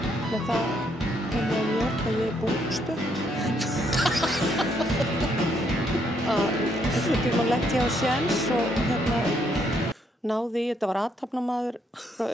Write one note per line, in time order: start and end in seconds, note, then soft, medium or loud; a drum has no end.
0.01 0.33 E1 medium
0.01 0.31 E2 loud
0.01 3.89 B3 medium
0.01 3.88 G#4 medium
0.01 0.22 G#4 medium
0.01 3.88 E5 medium
0.01 kick medium
0.01 open hi-hat medium
0.22 0.37 B4 medium
0.32 0.51 E1 medium
0.32 0.48 E2 medium
0.40 0.54 C#5 medium
0.50 0.82 B1 medium
0.50 0.82 B2 loud
0.50 snare loud
0.50 open hi-hat medium
0.54 0.84 B4 medium
0.82 1.00 E1 medium
0.82 0.98 E2 medium
1.00 1.30 G1 medium
1.00 1.31 G2 loud
1.00 kick loud
1.00 open hi-hat medium
1.31 1.48 D2 medium
1.31 1.49 D3 loud
1.31 kick loud
1.37 1.52 F#5 medium
1.48 1.78 D2 loud
1.48 1.80 D3 loud
1.48 snare loud
1.48 open hi-hat medium
1.53 1.67 C#5 medium
1.67 1.83 B4 medium
1.80 1.98 E1 medium
1.80 1.97 E2 loud
1.80 1.98 E5 medium
1.80 kick loud
1.98 2.27 E1 medium
1.98 2.29 E2 loud
1.98 kick medium
1.98 open hi-hat soft
2.27 2.45 E1 medium
2.27 2.44 E2 medium
2.46 2.75 B1 medium
2.46 2.77 B2 loud
2.46 snare loud
2.46 open hi-hat medium
2.78 2.95 E1 medium
2.78 2.93 E2 medium
2.96 3.25 G1 medium
2.96 3.27 G2 loud
2.96 snare medium
3.13 snare medium
3.27 3.43 D2 medium
3.27 3.45 D3 loud
3.36 high tom medium
3.44 3.73 D2 medium
3.44 3.75 D3 loud
3.44 mid tom medium
3.75 3.92 E1 loud
3.75 3.92 E2 medium
3.75 floor tom medium
3.84 floor tom medium
3.92 4.38 E1 medium
3.92 4.41 E2 loud
3.92 7.76 B3 medium
3.92 7.76 G#4 medium
3.92 7.76 E5 medium
3.92 kick loud
3.92 crash loud
4.24 ride medium
4.41 4.86 A1 medium
4.41 4.90 A2 loud
4.41 snare loud
4.41 ride loud
4.71 ride medium
4.89 5.18 E1 loud
4.89 5.20 E2 loud
4.89 kick loud
4.89 ride loud
5.20 5.37 A1 loud
5.20 5.38 A2 loud
5.20 kick loud
5.20 ride medium
5.38 5.67 E1 medium
5.38 5.63 E2 medium
5.38 snare loud
5.38 ride loud
5.68 5.85 G1 loud
5.68 5.86 G2 loud
5.68 kick loud
5.68 ride medium
5.86 6.32 E1 medium
5.86 6.35 E2 loud
5.86 kick medium
5.86 ride medium
6.18 ride medium
6.35 6.80 A1 medium
6.35 6.83 A2 loud
6.35 snare loud
6.35 ride loud
6.66 ride medium
6.84 7.13 E1 loud
6.84 7.13 E2 loud
6.84 kick loud
6.84 ride loud
7.14 7.31 A1 loud
7.14 7.31 A2 loud
7.14 kick loud
7.14 ride medium
7.32 7.61 E1 medium
7.32 7.57 E2 medium
7.32 snare loud
7.32 ride loud
7.62 7.79 G1 loud
7.62 7.79 G2 loud
7.62 kick loud
7.62 ride medium
7.80 8.26 E1 loud
7.80 8.28 E2 loud
7.80 9.92 G#4 medium
7.80 9.92 B4 medium
7.80 9.92 E5 medium
7.80 kick loud
7.80 crash medium
8.11 ride medium
8.28 8.74 A1 medium
8.28 8.76 A2 loud
8.28 snare loud
8.28 ride loud
8.59 ride medium
8.76 9.06 E1 medium
8.76 9.07 E2 loud
8.76 kick loud
8.76 ride loud
9.06 9.24 A1 loud
9.06 9.25 A2 loud
9.06 kick loud
9.06 ride medium
9.25 9.54 D2 loud
9.25 9.56 D3 loud
9.25 snare loud
9.25 ride loud
9.55 9.72 E1 loud
9.55 9.73 E2 loud
9.55 kick loud
9.55 ride medium
9.72 9.92 E1 medium
9.72 9.92 E2 loud
9.72 kick loud
9.72 ride medium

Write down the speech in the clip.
með það heimi á mér hvað ég er búkstutt. Að einhvern tíma lendi ég á séns og hérna náði í, þetta var aðtapnamaður